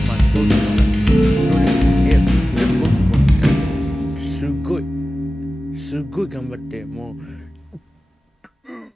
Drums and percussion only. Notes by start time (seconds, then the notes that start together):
0.05 ride
0.20 kick, hi-hat pedal
0.35 ride
0.50 snare, hi-hat pedal, ride
0.64 ride
0.78 kick, hi-hat pedal
0.93 ride
1.07 kick, hi-hat pedal, ride
1.23 snare, ride
1.37 hi-hat pedal
1.52 ride
1.67 snare, hi-hat pedal, ride
1.82 kick, ride
1.97 hi-hat pedal
2.11 kick, ride
2.26 snare, hi-hat pedal
2.56 snare, hi-hat pedal
2.70 mid tom
2.85 hi-hat pedal, mid tom
3.14 floor tom, hi-hat pedal
3.29 kick
3.43 snare, floor tom, open hi-hat